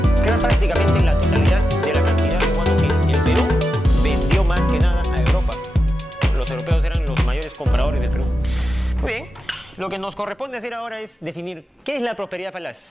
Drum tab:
CC |----------------|----------------|x---------------|----------------|
RD |--x---x---x---x-|--x---x---x---x-|----------------|----------------|
HH |xxoxxxoxx-oxxxox|xxoxxxoxx-oxxxox|xxoxxxoxx-oxxxox|xxoxxxoxx-oxxxox|
SH |xx-xxx-xxx-xxx-x|xx-xxx-xxx-xxx-x|----------------|----------------|
CP |----x-------x---|-x--x-------x---|----x-------x---|----x-------x---|
SD |--r-r-r-r--r-r-r|-r--r-r-r-r--r-r|----------------|----------------|
T2 |-------o---o--o-|-------o---o---o|----------------|----------------|
CG |-------o--o-----|-------o-o---o--|o-----o----o----|o-----o----o----|
BD |o---o---o---o---|----------------|o---o---o---o---|o---o---o-o-o---|

CC |----------------|----------------|
RD |----------------|----------------|
HH |----------------|----------------|
SH |----------------|----------------|
CP |----------------|----------------|
SD |----------------|----------------|
T2 |----------------|----------------|
CG |----------------|----------------|
BD |o---------------|----------------|